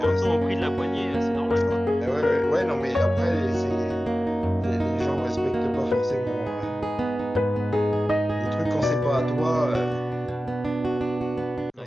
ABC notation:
X:1
M:4/4
L:1/16
Q:"Swing 16ths" 1/4=82
K:F#
V:1 name="Upright piano"
A8 A2 G2 A4 | c8 z8 | B8 B2 G2 d4 | =d8 z8 |]
V:2 name="Steel-string acoustic guitar"
F,, A, C F C F A, C F,, A, C F C F A, C | F,, A, D F D F A, D F,, A, D F D F A, D | G,, B, D G D G B, D G,, B, D G D G B, D | B,, B, =D F D F B, D B,, B, D F D F B, D |]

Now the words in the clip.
En même temps, au prix de la poignée, c'est normal, quoi. bah ouais, ouais, ouais, non, mais après, c'est les, les gens respectent pas forcément les trucs quand c'est pas à toi. euh, Quand Ouais.